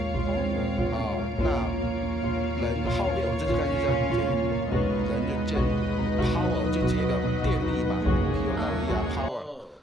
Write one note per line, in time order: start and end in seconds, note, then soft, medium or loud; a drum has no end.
0.00 1.35 D#2 medium
0.00 1.39 G#3 medium
0.00 1.36 F4 medium
0.00 1.35 C#5 soft
0.00 1.35 C#5 medium
0.00 4.27 C#5 soft
0.00 1.35 F5 medium
0.00 1.36 F5 medium
0.00 4.28 D7 soft
0.14 0.22 A#1 medium
0.14 0.40 A#2 soft
0.14 0.34 F4 medium
0.14 taiko medium
0.35 0.43 A#1 soft
0.35 0.44 C#4 soft
0.56 0.64 A#1 soft
0.56 0.81 A#2 medium
0.56 0.65 A#3 medium
0.76 0.85 A#1 medium
0.76 0.96 F4 medium
0.76 taiko medium
0.98 1.06 A#1 soft
0.98 1.23 A#2 soft
0.98 1.06 C#4 soft
1.19 1.27 A#1 soft
1.19 1.27 A#3 medium
1.37 1.47 A#1 medium
1.37 4.69 D#2 medium
1.37 1.64 A#2 medium
1.37 3.03 A#3 medium
1.37 4.68 F4 medium
1.37 1.70 F4 medium
1.37 1.59 F4 medium
1.37 4.67 C#5 medium
1.37 4.68 C#5 medium
1.37 1.70 C#5 medium
1.37 4.68 F5 medium
1.37 taiko medium
1.61 1.69 A#1 soft
1.61 1.69 C#4 soft
1.80 1.89 A#1 soft
1.80 2.06 A#3 soft
1.80 1.90 A#3 soft
2.02 2.10 A#1 soft
2.02 2.10 C#4 soft
2.22 2.31 A#1 medium
2.22 2.48 A#2 soft
2.22 2.42 F4 medium
2.22 taiko medium
2.64 2.72 A#1 soft
2.64 2.90 A#2 medium
2.64 2.73 A#3 soft
2.85 2.93 A#1 medium
2.85 3.05 F4 medium
2.85 taiko medium
3.06 3.14 A#1 soft
3.06 3.32 A#3 medium
3.06 3.15 C#4 medium
3.06 3.37 F4 medium
3.06 3.37 C#5 medium
3.27 3.35 A#1 soft
3.27 3.35 A#3 medium
3.47 3.56 A#1 medium
3.47 3.73 A#2 soft
3.47 4.27 C#4 medium
3.47 3.67 F4 medium
3.47 taiko medium
3.69 3.77 A#1 medium
3.69 3.77 C#4 medium
3.88 3.98 A#1 medium
3.88 4.14 A#2 medium
3.88 3.97 A#3 medium
3.88 6.40 F4 soft
3.88 6.40 F5 medium
3.88 taiko mid medium
4.09 4.19 A#1 medium
4.09 4.29 F4 medium
4.09 taiko high medium
4.30 4.39 A#1 soft
4.30 4.56 A#2 medium
4.30 4.72 A#3 medium
4.30 4.38 C#4 medium
4.30 taiko mid medium
4.50 4.60 A#1 soft
4.50 4.58 A#3 medium
4.50 taiko low medium
4.71 4.81 B1 medium
4.71 8.02 D#2 medium
4.71 4.98 B2 medium
4.71 6.36 G#3 medium
4.71 5.04 D#4 medium
4.71 8.06 D#4 medium
4.71 4.91 F#4 medium
4.71 8.02 B4 medium
4.71 5.03 B4 medium
4.71 8.06 B4 medium
4.71 8.01 D#5 medium
4.71 8.06 D#5 medium
4.71 9.29 D#6 soft
4.71 9.29 F#6 soft
4.71 taiko medium
4.93 5.02 B1 soft
4.93 5.01 D#4 soft
5.13 5.23 B1 medium
5.13 5.21 B3 soft
5.13 5.40 B3 medium
5.34 5.44 B1 medium
5.34 5.42 D#4 soft
5.55 5.65 B1 medium
5.55 5.82 B2 medium
5.55 5.75 F#4 medium
5.55 taiko medium
5.96 6.06 B1 medium
5.96 6.22 B2 medium
5.96 6.04 B3 soft
5.96 9.29 A#5 soft
6.18 6.27 B1 medium
6.18 6.38 F#4 medium
6.18 taiko medium
6.38 6.48 B1 medium
6.38 8.06 F#3 medium
6.38 6.65 B3 medium
6.38 6.47 D#4 soft
6.38 6.70 D#4 medium
6.38 6.70 B4 medium
6.38 9.29 A#6 soft
6.60 6.69 B1 medium
6.60 6.68 B3 medium
6.81 6.90 B1 medium
6.81 7.07 B2 medium
6.81 7.01 F#4 medium
6.81 taiko medium
7.01 7.10 B1 medium
7.01 7.09 D#4 medium
7.22 7.31 B1 medium
7.22 7.49 B2 medium
7.22 7.30 B3 medium
7.42 7.52 B1 medium
7.42 7.62 F#4 medium
7.42 taiko medium
7.64 7.73 B1 medium
7.64 7.90 B2 medium
7.64 7.72 D#4 medium
7.84 7.93 B1 medium
7.84 7.92 B3 medium
8.05 8.14 F#1 medium
8.05 9.29 D#2 medium
8.05 8.31 F#2 medium
8.05 9.29 A#3 medium
8.05 9.29 F#4 medium
8.05 8.25 F#4 medium
8.05 8.37 G#4 medium
8.05 9.29 G#4 medium
8.05 8.37 C#5 medium
8.05 9.29 C#5 medium
8.05 taiko medium
8.27 8.35 F#1 medium
8.27 8.36 C#4 soft
8.48 8.56 F#1 medium
8.48 8.73 F#3 soft
8.48 8.56 A#3 soft
8.68 8.77 F#1 medium
8.68 8.76 C#4 soft
8.88 8.98 F#1 medium
8.88 9.14 F#2 soft
8.88 9.08 F#4 medium
8.88 taiko medium